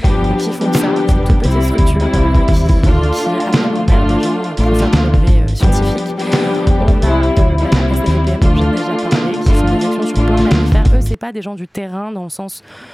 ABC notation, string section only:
X:1
M:4/4
L:1/16
Q:"Swing 16ths" 1/4=86
K:Ddor
V:1 name="String section"
[F,G,B,DG]3 [F,G,B,DG]4- [F,G,B,DG] [G,CE]3 [G,CE]4- [G,CE] | [A,DF]6 [A,DF]4 [A,DF]4 z2 | [F,G,B,DG]3 [F,G,B,DG]4- [F,G,B,DG] [G,CE]3 [G,CE]4- [G,CE] | [A,DF]6 [A,DF]4 [A,DF]4 z2 |]